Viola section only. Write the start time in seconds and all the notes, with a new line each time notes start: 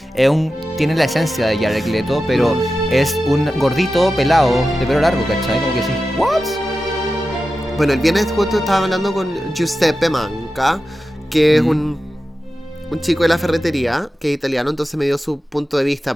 Already playing: G3 C4
0.49 C4
2.02 A4
3.48 G4
4.42 F4
4.90 E4
6.31 G4
7.32 F4
7.84 A#4
9.38 A4
12.43 C4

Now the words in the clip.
Es un, tiene la esencia de Jared Leto, pero Mm. es un gordito pelado de pelo largo, ¿cachai? Como que sí, ¿what? Bueno, el viernes justo estaba hablando con Giuseppe Manca, que es un, un chico de la ferretería, que es italiano, entonces me dio su punto de vista,